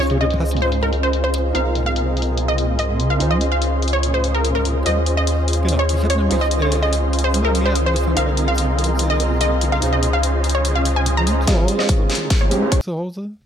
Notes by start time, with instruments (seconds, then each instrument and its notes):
Already playing: sub bass C#2, supersaw synth C#4 F4 G#4 C5 D#5, grand piano D#4 F4 G#4 C5, ambient pad C5 D#5 F5
0.00 synth pluck C#5
0.10 closed hi-hat
0.21 synth pluck D#5
0.30 closed hi-hat
0.51 closed hi-hat
0.57 closed hi-hat
0.62 synth pluck C5
0.72 closed hi-hat
0.83 synth pluck A#4
0.93 closed hi-hat
1.03 synth pluck C5
1.13 closed hi-hat
1.24 synth pluck C5
1.34 closed hi-hat
1.53 sub bass C2, supersaw synth C4 F4 G#4 A#4 D#5, grand piano D#4 F4 A#4 C5, ambient pad A#4 G#5 C6, synth pluck F5, closed hi-hat
1.75 closed hi-hat
1.86 synth pluck F5
1.96 closed hi-hat
2.17 closed hi-hat
2.22 closed hi-hat
2.38 closed hi-hat
2.48 synth pluck D#5
2.58 closed hi-hat
2.79 synth pluck D#5, closed hi-hat
3.00 closed hi-hat
3.10 synth pluck F5
3.18 sub bass C#2, supersaw synth C#4 F4 G#4 C5 D#5, ambient pad C#4 F5 D#6, grand piano D#4 F4 G#4 C5, closed hi-hat
3.31 synth pluck D#5
3.41 closed hi-hat
3.52 synth pluck F5
3.62 closed hi-hat
3.82 closed hi-hat
3.88 closed hi-hat
3.93 synth pluck C#5
4.03 closed hi-hat
4.14 synth pluck C5
4.24 closed hi-hat
4.34 synth pluck A#4
4.45 closed hi-hat
4.55 synth pluck A#4
4.65 closed hi-hat
4.84 sub bass D#2, grand piano C#4 F4 G#4 C5, supersaw synth C#4 F4 G#4 C5 D#5, ambient pad G#4 C6, synth pluck D#5, closed hi-hat
5.06 closed hi-hat
5.17 synth pluck D#5
5.27 closed hi-hat
5.48 closed hi-hat
5.53 closed hi-hat
5.68 closed hi-hat
5.79 synth pluck C#5
5.89 closed hi-hat
6.10 synth pluck C#5, closed hi-hat
6.29 sub bass C#2, supersaw synth C#4 F4 G#4 C5 D#5, ambient pad C#4 D#6, grand piano D#4 F4 G#4 C5, closed hi-hat
6.41 synth pluck D#5
6.51 closed hi-hat
6.62 synth pluck C#5
6.72 closed hi-hat
6.83 synth pluck D#5
6.93 closed hi-hat
7.13 closed hi-hat
7.19 closed hi-hat
7.24 synth pluck C5
7.34 closed hi-hat
7.45 synth pluck A#4
7.55 closed hi-hat
7.66 synth pluck C5
7.75 closed hi-hat
7.86 synth pluck C5
7.96 closed hi-hat
8.15 sub bass C2, supersaw synth C4 F4 G#4 A#4 D#5, grand piano D#4 F4 A#4 C5, ambient pad G#4 A#5, synth pluck F5, closed hi-hat
8.37 closed hi-hat
8.48 synth pluck F5
8.58 closed hi-hat
8.79 closed hi-hat
8.84 closed hi-hat
8.99 closed hi-hat
9.10 synth pluck D#5
9.20 closed hi-hat
9.41 synth pluck D#5, closed hi-hat
9.61 closed hi-hat
9.72 synth pluck F5
9.80 sub bass C#2, supersaw synth C#4 F4 G#4 C5 D#5, ambient pad C#4 D#6, grand piano D#4 F4 G#4 C5, closed hi-hat
9.93 synth pluck D#5
10.03 closed hi-hat
10.13 synth pluck F5
10.23 closed hi-hat
10.44 closed hi-hat
10.49 closed hi-hat
10.55 synth pluck C#5
10.65 closed hi-hat
10.75 synth pluck F5
10.85 closed hi-hat
10.96 synth pluck G#5
11.06 closed hi-hat
11.17 synth pluck A#5
11.27 closed hi-hat
11.47 sub bass D#2, grand piano G#3 C4 C#4 F4, supersaw synth F4, ambient pad A#4 F5 G#5 A#5, synth pluck D#5, kick, snare, closed hi-hat, riser
11.68 closed hi-hat
11.77 grand piano G#3 C4 C#4, synth pluck D#5, snare
11.81 grand piano F4
11.89 kick, closed hi-hat
12.10 snare, closed hi-hat
12.15 closed hi-hat
12.30 kick, snare, closed hi-hat
12.41 sub bass D#2, supersaw synth C#4 F4 G#4 C5 D#5, synth pluck C#5
12.50 grand piano G#3 C4 C#4 G4, closed hi-hat
12.62 sub bass D#2, supersaw synth C#4 F4 G#4 C5 G5
12.72 synth pluck C#5, kick, closed hi-hat